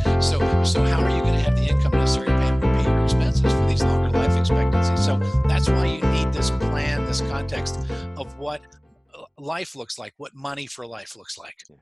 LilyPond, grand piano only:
\new Staff \with { instrumentName = "Grand piano" } { \time 4/4 \key f \lydian \tempo 4 = 128 << { e''8 r2 r8 d''8 c''8~ | c''8 r2. r8 | r2. c''8 a'8~ | a'8 r2. r8 |
r1 | } \\ { <a c' f' g'>8 r16 <a c' f' g'>8 r16 <a c' f' a'>16 r16 <a c' f' fis' g'>8. r4 r16 | <g c' e' g'>8 r16 <g c' e' g'>8 r16 <g c' e' a'>16 r16 <a c' e' g'>8. r8 <a c' e' g'>8 r16 | <a c' f' g'>8 r16 <a c' f' a'>8 r16 <a c' f' a'>16 r16 <a c' f' a'>8. r4 r16 | <g c' e' g'>8 r16 <g c' e' a'>8 r16 <g c' e' a'>16 r16 <a c' e' g'>8 r16 <a c' e' a'>16 r16 <a c' e' a'>8 r16 |
<a c' f' g'>8 r16 <a c' f' a'>8 r16 <a c' f' a'>16 r16 <a c' f' a'>8 r16 <a c' f' g'>16 r16 <a c' f' g'>8 r16 | } >> }